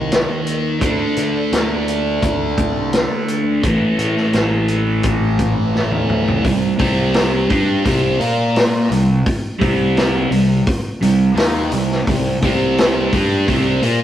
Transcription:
0.00 0.26 C2 medium
0.00 0.78 D#3 medium
0.00 0.79 A#3 medium
0.00 0.80 D#4 medium
0.12 snare loud
0.12 closed hi-hat medium
0.47 closed hi-hat medium
0.81 0.97 D2 medium
0.81 3.61 D3 medium
0.81 3.62 A3 medium
0.81 3.62 D4 medium
0.81 kick loud
0.81 closed hi-hat medium
1.16 1.33 D3 medium
1.16 closed hi-hat medium
1.52 2.18 D2 medium
1.52 snare loud
1.52 closed hi-hat medium
1.88 closed hi-hat soft
2.22 2.75 D2 medium
2.22 kick medium
2.22 closed hi-hat medium
2.58 kick medium
2.58 closed hi-hat medium
2.75 3.07 C2 medium
2.93 snare loud
2.93 closed hi-hat medium
3.28 closed hi-hat medium
3.64 3.79 A1 medium
3.64 6.43 A2 medium
3.64 6.44 E3 medium
3.64 6.45 A3 medium
3.64 kick loud
3.64 closed hi-hat medium
3.98 4.14 A2 medium
3.98 closed hi-hat medium
4.17 snare soft
4.33 5.00 A1 medium
4.33 snare loud
4.33 closed hi-hat medium
4.68 closed hi-hat medium
5.03 5.56 A1 medium
5.03 kick loud
5.03 closed hi-hat medium
5.39 kick medium
5.39 closed hi-hat medium
5.56 5.88 G1 medium
5.75 snare medium
5.91 6.08 D#2 medium
5.91 high tom medium
6.08 6.25 D2 medium
6.08 mid tom medium
6.27 6.43 C2 medium
6.27 floor tom medium
6.44 6.77 C2 medium
6.44 6.73 C3 medium
6.44 6.73 G3 medium
6.44 kick medium
6.44 open hi-hat medium
6.79 7.46 C2 medium
6.79 7.49 C3 medium
6.79 7.48 G3 medium
6.79 7.49 C4 medium
6.79 kick medium
6.79 open hi-hat medium
7.14 snare loud
7.14 open hi-hat medium
7.49 7.83 G2 medium
7.49 7.83 G3 medium
7.49 7.84 D4 medium
7.49 7.85 G4 medium
7.49 kick loud
7.49 open hi-hat soft
7.84 8.18 C2 medium
7.84 8.19 C3 medium
7.84 8.18 G3 medium
7.84 8.19 C4 medium
7.84 kick loud
7.84 open hi-hat medium
8.19 8.86 A#2 medium
8.19 8.89 A#3 medium
8.19 8.89 F4 medium
8.19 8.90 A#4 medium
8.19 open hi-hat soft
8.56 snare loud
8.56 open hi-hat medium
8.90 9.23 C2 medium
8.90 9.19 C3 medium
8.90 9.19 G3 medium
8.90 open hi-hat medium
9.26 kick medium
9.26 open hi-hat medium
9.59 10.28 C2 medium
9.59 10.29 C3 medium
9.59 10.30 G3 medium
9.59 10.30 C4 medium
9.59 kick loud
9.59 open hi-hat medium
9.97 snare loud
9.97 open hi-hat medium
10.30 10.64 C2 medium
10.30 10.59 C3 medium
10.30 10.59 G3 medium
10.30 open hi-hat medium
10.67 kick loud
10.67 open hi-hat medium
11.01 11.34 C2 medium
11.01 11.30 C3 medium
11.01 11.30 G3 medium
11.01 open hi-hat medium
11.34 11.69 D#2 medium
11.34 11.70 D#3 medium
11.34 11.70 A#3 medium
11.34 11.71 D#4 loud
11.34 snare loud
11.34 open hi-hat medium
11.72 12.05 C2 medium
11.72 12.00 C3 medium
11.72 12.00 G3 medium
11.72 open hi-hat medium
11.91 snare soft
12.07 12.40 C2 medium
12.07 12.36 C3 medium
12.07 12.36 G3 medium
12.07 kick medium
12.07 open hi-hat medium
12.43 13.09 C2 loud
12.43 13.12 C3 medium
12.43 13.12 G3 loud
12.43 13.12 C4 medium
12.43 kick loud
12.43 open hi-hat medium
12.78 snare loud
12.78 open hi-hat medium
13.13 13.46 G2 medium
13.13 13.46 G3 medium
13.13 13.48 D4 medium
13.13 13.48 G4 loud
13.13 kick medium
13.13 open hi-hat medium
13.47 13.81 C2 medium
13.47 13.82 C3 medium
13.47 13.82 G3 medium
13.47 13.83 C4 loud
13.47 kick medium
13.47 open hi-hat medium
13.81 14.04 A#2 medium
13.81 14.04 A#3 medium
13.81 14.04 F4 loud
13.81 14.04 A#4 medium
13.81 open hi-hat medium

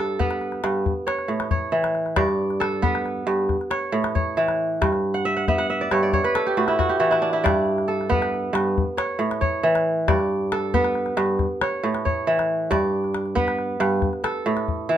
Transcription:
0.00 0.63 G2 medium
0.00 1.30 A4 medium
0.00 0.64 D5 medium
0.19 2.06 B3 medium
0.19 1.43 B4 medium
0.19 calabash thump medium
0.31 calabash click soft
0.41 calabash click soft
0.52 calabash click soft
0.64 0.91 G2 medium
0.64 calabash click medium
0.86 calabash thump medium
1.07 1.50 C#5 medium
1.07 calabash click medium
1.19 calabash click soft
1.28 2.23 A2 medium
1.28 calabash click soft
1.40 calabash click medium
1.51 2.22 C#5 medium
1.51 calabash thump medium
1.72 2.23 E3 medium
1.84 calabash click soft
1.95 calabash click soft
2.06 calabash click soft
2.16 3.25 G2 medium
2.16 3.27 D5 medium
2.16 calabash thump medium
2.16 calabash click medium
2.28 calabash click soft
2.50 calabash click soft
2.60 3.92 A4 medium
2.60 calabash click medium
2.72 calabash click soft
2.82 4.69 B3 medium
2.82 4.06 B4 medium
2.82 calabash thump medium
2.95 calabash click soft
3.06 calabash click soft
3.27 3.55 G2 medium
3.49 calabash thump medium
3.49 calabash click soft
3.61 calabash click soft
3.71 4.15 C#5 medium
3.71 calabash click medium
3.92 4.86 A2 medium
4.04 calabash click medium
4.15 5.30 C#5 medium
4.15 calabash thump medium
4.37 4.86 E3 medium
4.48 calabash click soft
4.82 5.91 G2 medium
4.82 calabash thump medium
4.82 calabash click medium
4.93 calabash click soft
5.14 5.36 F#5 medium
5.14 calabash click soft
5.25 5.48 E5 medium
5.37 5.58 F#5 medium
5.37 calabash click soft
5.48 7.34 B3 medium
5.48 5.69 E5 medium
5.48 calabash thump medium
5.58 5.98 F#5 medium
5.58 calabash click soft
5.70 6.73 E5 medium
5.70 calabash click soft
5.81 6.02 D5 medium
5.91 6.18 G2 medium
5.91 6.13 C#5 medium
5.91 calabash click medium
6.03 7.14 D5 medium
6.13 7.28 C#5 medium
6.13 calabash thump medium
6.13 calabash click soft
6.24 7.47 B4 medium
6.24 calabash click soft
6.35 7.67 A4 medium
6.35 calabash click medium
6.47 6.85 G4 medium
6.57 7.50 A2 medium
6.57 6.78 F#4 medium
6.68 7.10 E4 medium
6.68 calabash click soft
6.79 6.99 F#4 medium
6.79 calabash thump medium
6.89 8.31 G4 medium
7.00 7.50 E3 medium
7.00 7.50 F#4 medium
7.11 7.33 E4 medium
7.11 calabash click medium
7.22 8.90 D4 medium
7.33 8.90 E4 medium
7.44 8.52 G2 medium
7.44 8.54 D5 medium
7.44 calabash thump medium
7.44 calabash click medium
7.78 calabash click soft
7.88 9.20 A4 medium
8.01 calabash click soft
8.09 9.96 B3 medium
8.09 9.32 B4 medium
8.09 calabash thump medium
8.22 calabash click soft
8.34 calabash click soft
8.53 8.81 G2 medium
8.53 calabash click medium
8.78 calabash thump medium
8.78 calabash click soft
8.97 9.41 C#5 medium
8.97 calabash click medium
9.19 10.13 A2 medium
9.31 calabash click medium
9.41 10.14 C#5 medium
9.41 calabash thump medium
9.63 10.13 E3 medium
9.75 calabash click medium
10.08 11.16 G2 medium
10.08 11.19 D5 medium
10.08 calabash thump medium
10.08 calabash click medium
10.19 calabash click soft
10.52 11.84 A4 medium
10.52 calabash click medium
10.74 12.60 B3 medium
10.74 11.97 B4 medium
10.74 calabash thump medium
10.84 calabash click medium
10.95 calabash click soft
11.06 calabash click soft
11.17 11.44 G2 medium
11.17 calabash click medium
11.39 calabash thump medium
11.39 calabash click soft
11.61 12.05 C#5 medium
11.61 calabash click medium
11.83 12.75 A2 medium
11.83 calabash click soft
11.95 calabash click medium
12.05 12.77 C#5 medium
12.05 calabash thump medium
12.27 12.75 E3 medium
12.39 calabash click soft
12.71 13.79 G2 medium
12.71 13.82 D5 medium
12.71 calabash thump medium
12.71 calabash click medium
13.04 calabash click soft
13.14 calabash click medium
13.26 calabash click soft
13.35 14.97 B3 medium
13.35 14.59 B4 medium
13.35 calabash thump medium
13.48 calabash click soft
13.59 calabash click soft
13.80 14.07 G2 medium
13.80 calabash click medium
14.02 calabash thump medium
14.02 calabash click soft
14.13 calabash click soft
14.24 14.97 A4 medium
14.24 calabash click medium
14.46 14.97 A2 medium
14.57 calabash click soft
14.68 calabash thump medium
14.89 14.97 E3 medium

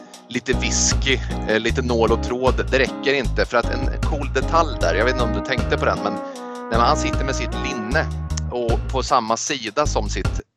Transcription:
0.14 closed hi-hat medium
0.34 closed hi-hat medium
0.53 0.87 B1 medium
0.53 0.72 F#3 medium
0.53 0.73 B3 medium
0.53 0.72 D#4 medium
0.53 0.72 G#4 medium
0.53 closed hi-hat medium
0.73 0.88 F#3 medium
0.73 0.88 B3 medium
0.73 0.88 D#4 medium
0.73 0.88 G#4 medium
0.73 closed hi-hat soft
0.91 1.44 A#1 medium
0.91 kick loud
0.91 cross-stick loud
0.91 closed hi-hat medium
1.11 closed hi-hat medium
1.30 1.50 F#3 medium
1.30 1.50 B3 medium
1.30 1.51 D#4 medium
1.30 1.51 G#4 loud
1.30 closed hi-hat medium
1.50 closed hi-hat soft
1.69 2.04 D#2 loud
1.69 closed hi-hat loud
1.89 closed hi-hat medium
2.08 2.26 C#2 loud
2.08 2.28 G#3 medium
2.08 2.28 C#4 medium
2.08 2.28 D#4 loud
2.08 2.29 G#4 loud
2.08 closed hi-hat medium
2.28 closed hi-hat soft
2.47 2.81 A#1 medium
2.47 kick loud
2.47 cross-stick loud
2.47 closed hi-hat loud
2.68 closed hi-hat medium
2.86 3.06 G#3 medium
2.86 3.06 C#4 medium
2.86 3.06 D#4 medium
2.86 3.07 G#4 medium
2.86 closed hi-hat medium
3.24 3.42 G#1 loud
3.24 closed hi-hat medium
3.44 closed hi-hat medium
3.63 3.81 F#1 loud
3.63 3.83 G#3 medium
3.63 3.83 C#4 loud
3.63 3.84 D#4 medium
3.63 3.84 G#4 medium
3.63 closed hi-hat medium
3.83 4.00 G#1 medium
3.83 kick medium
3.83 closed hi-hat soft
4.03 4.37 A#1 medium
4.03 kick loud
4.03 cross-stick loud
4.03 closed hi-hat medium
4.22 closed hi-hat medium
4.41 4.76 F#1 loud
4.41 4.61 G#3 medium
4.41 4.61 C#4 medium
4.41 4.62 D#4 medium
4.41 5.94 D#4 loud
4.41 4.62 G#4 medium
4.41 closed hi-hat medium
4.80 5.14 G#1 loud
4.80 closed hi-hat loud
5.01 closed hi-hat medium
5.18 5.37 B1 loud
5.18 5.38 F#3 medium
5.18 5.39 B3 loud
5.18 5.39 D#4 loud
5.18 5.39 G#4 medium
5.18 closed hi-hat medium
5.58 5.92 D#2 medium
5.58 kick loud
5.58 cross-stick loud
5.58 closed hi-hat loud
5.78 closed hi-hat medium
5.95 6.15 F#3 medium
5.95 6.16 B3 medium
5.95 6.36 C#4 medium
5.95 6.16 D#4 medium
5.95 6.17 G#4 medium
5.95 closed hi-hat medium
6.17 closed hi-hat soft
6.35 6.75 B3 medium
6.35 closed hi-hat medium
6.55 closed hi-hat medium
6.74 7.09 B1 medium
6.74 6.94 F#3 medium
6.74 6.94 B3 medium
6.74 7.53 D#4 loud
6.74 6.93 D#4 medium
6.74 6.93 G#4 medium
6.74 closed hi-hat medium
6.94 7.10 F#3 medium
6.94 7.09 B3 medium
6.94 7.09 D#4 medium
6.94 7.09 G#4 medium
6.94 closed hi-hat soft
7.13 7.65 A#1 medium
7.13 kick loud
7.13 cross-stick loud
7.13 closed hi-hat medium
7.33 closed hi-hat medium
7.51 7.72 F#3 medium
7.51 7.72 B3 medium
7.51 7.72 D#4 medium
7.51 7.90 F#4 loud
7.51 7.73 G#4 medium
7.51 closed hi-hat medium
7.72 closed hi-hat soft
7.91 8.26 D#2 loud
7.91 closed hi-hat loud
8.11 closed hi-hat medium
8.30 8.48 D#2 loud
8.30 closed hi-hat medium
8.69 9.03 A#1 medium
8.69 kick loud
8.69 cross-stick loud
8.69 closed hi-hat medium
8.89 closed hi-hat medium
9.08 closed hi-hat medium
9.28 closed hi-hat soft
9.47 closed hi-hat medium
9.67 closed hi-hat medium
9.85 10.20 G#1 loud
9.85 closed hi-hat medium
10.06 closed hi-hat soft
10.25 10.40 F#1 loud
10.25 kick loud
10.25 cross-stick loud
10.25 closed hi-hat medium

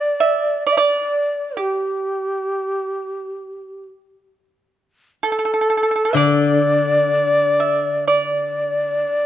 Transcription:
0.00 0.17 D5 medium
0.00 0.66 D5 loud
0.20 0.63 E5 medium
0.67 0.76 D5 medium
0.67 0.74 D5 medium
0.73 0.82 E5 medium
0.77 1.53 D5 medium
0.77 1.61 D5 loud
1.57 3.83 G4 medium
1.57 3.88 G4 medium
5.23 5.30 A4 medium
5.23 6.19 A4 loud
5.32 5.38 A4 soft
5.39 5.44 A4 soft
5.45 5.52 A4 soft
5.54 5.60 A4 soft
5.61 5.67 A4 soft
5.70 5.75 A4 soft
5.77 5.82 A4 soft
5.83 5.89 A4 soft
5.91 5.94 A4 soft
5.96 6.03 A4 soft
6.05 6.11 A4 soft
6.13 9.02 D3 medium
6.13 7.56 D5 medium
6.13 6.16 E5 medium
6.18 8.08 D5 loud
7.60 8.04 E5 medium
8.08 9.25 D5 medium
8.08 9.25 D5 loud

